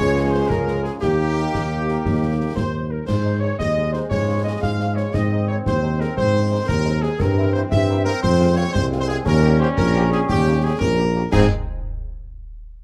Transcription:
Already playing: G#3 C#5
0.00 C#2 F3 C#4 F4 G#4
0.31 C5
0.49 C#2 A#4, concert bass drum, snare
0.68 snare
0.84 G#4, snare
1.00 D#2 D#3 A#3 D#4 G4, concert bass drum, snare, crash
1.53 D#2, concert bass drum, snare
1.88 snare
2.04 D#2, concert bass drum, snare
2.56 D#2 C5, concert bass drum, snare
2.90 A#4
3.06 G#2 D#3 G#3 C5, concert bass drum, snare, crash
3.25 G#3 D#4
3.40 G#3 D#4 C#5
3.58 D#2 D#5, concert bass drum, snare
3.76 G#3 D#4
3.92 G#3 D#4 C5, snare
4.09 G#2 F3 C#5, concert bass drum, snare
4.28 G#3 C#4 F4
4.44 G#3 C#4 F4 D#5
4.61 G#2 F5, concert bass drum, snare
4.79 G#3 C#4 F4, snare
4.95 G#3 C#4 F4 C#5, snare
5.13 G#2 D#3 C4 D#5, concert bass drum, snare, crash
5.30 G#3 C4 D#4
5.48 G#3 C4 D#4 C#5
5.65 D#2 C5, concert bass drum, snare
5.83 G#3 C4 D#4
5.98 G#3 C4 D#4 A#4, snare
6.15 G#2 C5, concert bass drum, snare
6.34 G#3 C4 D#4
6.52 G#3 C4 D#4
6.66 D#2 A#4, concert bass drum, snare
6.85 G#3 C4 D#4, snare
7.01 G#3 C4 D#4 G#4, snare
7.19 G2 E3 C4 A#4, concert bass drum, snare, crash
7.38 A#3 C4 E4
7.53 A#3 C4 E4 C5
7.70 G2 E5, concert bass drum, snare
7.90 A#3 C4 E4
8.05 A#3 C4 E4 A#4, snare
8.22 F2 G#3 C5, concert bass drum, snare
8.40 G#3 C4 F4
8.56 G#3 C4 F4 C#5
8.73 C2 C5, concert bass drum, snare
8.92 G#3 C4 F4, snare
8.99 C5
9.09 G#3 C4 F4 G#4, snare
9.26 D#2 G3 C#4 A#4, concert bass drum, snare, crash
9.42 A#3 C#4 G4
9.60 A#3 C#4 G4 C5
9.77 A#1 A#4, concert bass drum, snare
9.96 A#3 C#4 G4
10.11 A#3 C#4 G4 G#4, snare
10.28 D#2 G4, concert bass drum, snare
10.47 A#3 C#4 G4
10.63 A#3 C#4 G4 G#4
10.79 A#1 A#4, concert bass drum, snare
10.98 A#3 C#4 G4
11.15 A#3 C#4 G4
11.32 G#2 G#3 C4 D#4 G#4 G#5, concert bass drum, snare, crash

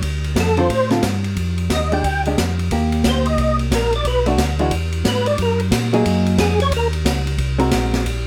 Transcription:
0.02 D2, kick, ride
0.24 ride
0.35 F2, kick, snare, hi-hat pedal, ride
0.40 A4
0.57 D3 C4 F4 A4 C5, ride
0.69 A2, kick, ride
0.90 D3 C4 F4 A4, snare, ride
1.02 G2, kick, snare, hi-hat pedal, ride
1.24 ride
1.36 F2, kick, ride
1.58 ride
1.70 D#2 D#5, kick, snare, hi-hat pedal, ride
1.92 G#3 D4 G4 G5, ride
2.04 D2, kick, ride
2.25 G#3 D4 G4, ride
2.38 F2, kick, snare, hi-hat pedal, ride
2.59 ride
2.71 D#2 A#3 G4, kick, ride
2.92 ride
3.04 D2, kick, snare, hi-hat pedal, ride
3.09 C5
3.25 D#5, ride
3.38 C2, kick, ride
3.59 ride
3.71 A#1, kick, snare, hi-hat pedal, ride
3.75 A#4
3.92 D5, ride
4.05 B1 B4, kick, ride
4.26 A3 D4 F#4, ride
4.38 D2, kick, snare, hi-hat pedal, ride
4.59 E3 G#3 D4 F#4, ride
4.71 E2, kick, ride
4.92 ride
5.04 G#2 B4, kick, snare, hi-hat pedal, ride
5.26 D5, ride
5.38 F#2, kick, ride
5.42 A#4
5.60 ride
5.71 A#2, kick, snare, hi-hat pedal, ride
5.93 F#3 A#3 D#4 G#4, ride
6.05 F#2, kick, ride
6.26 ride
6.38 F2 G#4, kick, snare, hi-hat pedal, ride
6.60 C#5, ride
6.71 D#2, kick, ride
6.76 A#4
6.93 ride
7.05 C#2, kick, snare, hi-hat pedal, ride
7.27 ride
7.38 C2, kick, ride
7.59 G#3 C4 F#4 A#4, ride
7.71 A#1, kick, snare, hi-hat pedal, ride
7.93 snare, ride
8.05 A#1, kick, ride

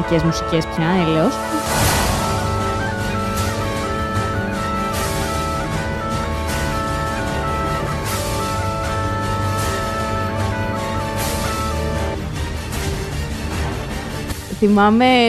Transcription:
Already playing: A2 A3
0.04 B4
0.25 C#5
0.29 A4
0.53 C#5
0.77 B4
0.92 B4 C#5
1.00 A4
1.43 B4
1.47 A4
1.62 C#5 E5
1.69 B4
2.07 C#5
2.19 E5
2.38 F#5
2.44 E5
2.80 G5
2.87 F#5 A5
3.10 G#5
3.14 E5
3.46 F#5
3.50 D5 E5
3.60 C#5 E5
3.83 E5
3.87 A4
4.34 F#5
4.47 G#5
4.52 F#5
4.57 E5
4.92 D5
5.01 E5
5.05 C#5
5.22 F#5
5.28 E5
5.60 F#5
5.65 C#5
5.76 B4
6.00 A4
6.24 C#5
6.48 B4
6.72 A4
7.15 F#5 G#5
7.43 E5
7.79 D5
7.87 E5
7.92 C#5
8.11 E5
8.16 D5
8.39 E5
8.59 E5 F#5
8.83 F#5
8.88 A4
10.29 C#5
10.34 D5
10.41 C#5
10.52 B4
10.73 C#5 E5
10.94 E5
11.00 D5
11.44 E5 F#5
11.71 D5

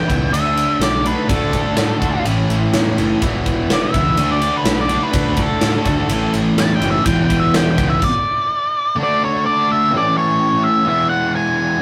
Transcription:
Already playing: E2 E3 B3 G5
0.06 C#2 G#3 B3 E4, kick, ride
0.10 E3
0.31 D2 D3 A3 D4 F#4 E5, ride
0.56 D3, ride
0.79 B1 A3 D5, snare, ride
1.02 D3 A3 D4 F#4, ride
1.06 D3 B4
1.27 D2 D3 A3 D4 F#4 A4, kick, ride
1.52 D3, kick, ride
1.77 A2 D4, snare, ride
1.99 D2 D3 A3 D4 F#4, kick, ride
2.24 A1 A2 E3 A3 C#4 E4, ride
2.49 A1 E3, ride
2.73 E2 A3, snare, ride
2.94 F#1 E3 A3 C#4 E4, ride
2.99 A2 E3
3.19 E1 E2 B2 E3 G#3 B3 E4, kick, ride
3.23 E3
3.46 E1 E3, kick, ride
3.68 E1 B3, snare, ride
3.73 D5
3.83 E5
3.93 C#2 G#3 B3 E4, kick, ride
3.97 E3
4.15 D2 D3 A3 D4, ride
4.20 F#4
4.31 D5
4.41 D3, ride
4.57 B4
4.64 B1 A3, snare, ride
4.81 D5
4.88 D3 A3 D4 F#4, ride
4.93 D3
5.03 B4
5.11 D2 D3 A3 D4 F#4, kick, ride
5.37 D3, kick, ride
5.42 A4
5.60 A2 D4, snare, ride
5.85 D2 D3 A3 D4 F#4, kick, ride
6.07 A1 A2 E3 A3 C#4, ride
6.12 E4
6.33 A1 E3, ride
6.56 E2 A3 A5, snare, ride
6.74 G5
6.79 F#1 A2 E3 A3 C#4 E4, ride
6.91 E5
7.04 E1 E2 B2 E3 G#3 B3 E4 G5, kick, ride
7.24 G5
7.28 E1 E3, kick, ride
7.40 E5
7.52 E1 B3, snare, ride
7.56 G5
7.71 G5
7.75 C#2 G#3 B3 E4, kick, ride
7.79 E3
7.90 E5
8.02 D5, kick, crash
8.96 D3 A3 D4
9.00 F#4 D5
9.24 C#5
9.46 D5
9.71 E5
9.91 A2 E3 A3 C#4 E4
9.97 D5
10.18 C#5
10.63 E5
10.86 E3 G#3 B3 E5
10.90 E4
11.09 F#5
11.36 G#5

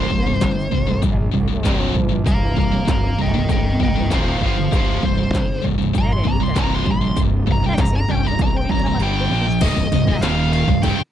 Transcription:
Already playing: C5
0.10 C1 C2 G2, kick
0.27 C2 G2
0.41 G1 C2 G2, kick, snare, open hi-hat
0.71 C1 C2 G2, kick
0.87 C2 G2
1.02 A#1 C2 G2, kick, open hi-hat
1.32 C2 G2, kick
1.48 C2 G2
1.63 C1 C2 G2 C3, kick, snare, open hi-hat
1.95 A#1 C2 G2, kick
2.09 C2 G2
2.26 C1 C2 G2 F5 A#5, kick, open hi-hat
2.56 C1 C2 G2 F5 A#5, kick
2.72 C2 G2
2.85 C1 C2 G2, kick, snare, open hi-hat
2.90 F5 A#5
3.18 C1 C2 G2 D#5, kick
3.23 G5
3.34 C2 G2
3.49 C1 C2 G2 D#5 G5, kick, open hi-hat
3.79 C1 C2 G2 D#5, kick
3.84 G5
3.95 C2 G2
4.10 D#1 D#2 A#2 D#3 C5, kick, snare, open hi-hat
4.15 F5
4.41 G1 G2 D3 G3, kick
4.46 C5 F5
4.56 G2 D3
4.71 C1 C2 G2 C3, kick, open hi-hat
4.76 C5 F5
5.03 C1 C2 G2 C5, kick
5.18 C2 G2
5.33 G1 C2 G2, kick, snare, open hi-hat
5.62 C1 C2 G2, kick
5.78 C2 G2
5.93 A#1 C2 G2, kick, open hi-hat
5.98 A#5
6.13 C6
6.24 C2 G2, kick
6.28 A#5
6.40 C2 G2 C6
6.56 C1 C2 G2 C3 A#5, kick, snare, open hi-hat
6.75 C6
6.86 A#1 C2 G2, kick
6.91 C6
7.01 C2 G2
7.16 C1 C2 G2, kick, open hi-hat
7.47 C1 C2 G2, kick
7.52 A#5
7.64 C2 G2 G5
7.77 C1 C2 G2 A#5, kick, snare, open hi-hat
7.96 A#5
8.09 C1 C2 G2 G5, kick
8.25 C2 G2 A#5
8.39 C1 C2 G2 A#5, kick, open hi-hat
8.57 G5
8.69 C1 C2 G2 A#5, kick
8.86 C2 G2
9.00 G1 G2 D3 G3 G5, open hi-hat
9.29 A#1 A#2
9.34 F3 A#3
9.48 A#2 F3
9.61 C1 C2 G2 D#5, kick, crash, ride
9.76 C1 C2 G2, kick
9.92 C1 C2 G2, kick, ride
10.07 C1 C2 G2, kick
10.20 D#1 D#2 A#2 D#3 F5, snare, ride
10.53 F5, ride
10.67 C1 C2 G2, kick
10.82 C1 C2 G2 G5, kick, ride
10.98 muted fingered electric bass stroke, muted distorted electric guitar stroke

